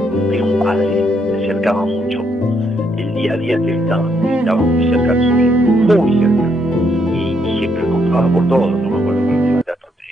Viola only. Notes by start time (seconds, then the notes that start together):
Already playing: A4
0.11 G4
3.51 E4
4.59 G#4
4.94 B4
5.30 G#4
5.66 E4
8.92 D4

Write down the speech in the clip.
era un padre, se acercaba mucho. El día a día que estaba muy, estaba muy cerca tuyo, muy cerca. Y, y se preocupaba por todo. Yo me acuerdo que la última etapa